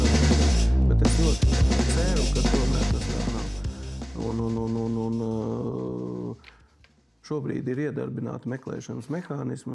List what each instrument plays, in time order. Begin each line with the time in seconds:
Already playing: detuned saw bass D2
0.04 snare
0.13 snare, open hi-hat
0.22 snare
0.31 snare, open hi-hat
0.40 snare
0.49 detuned saw bass A1, open hi-hat
0.59 closed hi-hat
0.68 detuned saw bass C2
0.87 detuned saw bass A1
1.05 snare, open hi-hat
1.23 open hi-hat
1.33 closed hi-hat
1.42 detuned saw bass C2, kick, open hi-hat
1.52 snare
1.61 kick, open hi-hat
1.70 snare
1.79 snare, open hi-hat
1.89 snare
1.97 detuned saw bass G1, open hi-hat
2.07 closed hi-hat
2.16 open hi-hat
2.26 closed hi-hat
2.35 detuned saw bass G1, open hi-hat
2.45 snare
2.54 snare, open hi-hat
2.73 open hi-hat
2.81 snare
2.91 kick, open hi-hat
3.00 snare
3.09 snare, open hi-hat
3.19 snare
3.27 snare, open hi-hat
3.37 snare
3.46 detuned saw bass G1, open hi-hat
3.55 closed hi-hat
3.64 detuned saw bass C2, kick, open hi-hat
3.83 open hi-hat
4.02 snare, open hi-hat
4.20 snare, open hi-hat
4.29 snare, open hi-hat
4.39 detuned saw bass G1, kick, open hi-hat
4.48 snare
4.57 kick, open hi-hat
4.66 snare
4.75 snare, open hi-hat
4.85 snare
4.93 detuned saw bass D1, open hi-hat
5.03 closed hi-hat
5.12 open hi-hat
5.22 closed hi-hat
5.31 detuned saw bass D2, open hi-hat
5.40 snare
5.50 snare, open hi-hat
5.68 kick, open hi-hat
5.77 snare
5.87 detuned saw bass D2, kick, open hi-hat
5.97 snare
6.05 snare, open hi-hat
6.15 snare
6.24 snare, open hi-hat
6.33 snare
6.42 detuned saw bass A1, open hi-hat
6.51 closed hi-hat
6.60 detuned saw bass D2, kick, open hi-hat
6.80 kick, open hi-hat
6.89 snare
6.97 detuned saw bass C2, snare, open hi-hat
7.07 detuned saw bass A1, snare
7.17 open hi-hat
7.26 snare, open hi-hat